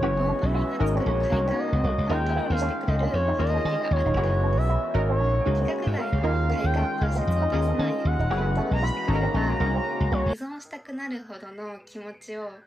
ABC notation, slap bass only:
X:1
M:4/4
L:1/16
Q:"Swing 16ths" 1/4=116
K:Ab
V:1 name="Slap bass" clef=bass
_G,,,3 _C,,2 z A,,,2 B,,,2 =C,,2 z D,, C,, D,, | E,,3 E,,2 z D,,2 F,,2 E,,2 E, z E,, E,,, | _G,,,3 _C,,2 z A,,,2 B,,,2 D,,2 z A,, z D,, | E,,3 E,,2 z D,,2 F,,2 E,,2 E, z E,, E,,, |
_G,,,3 _C,,2 z A,,,2 B,,,2 =C,,2 z D,, C,, D,, |]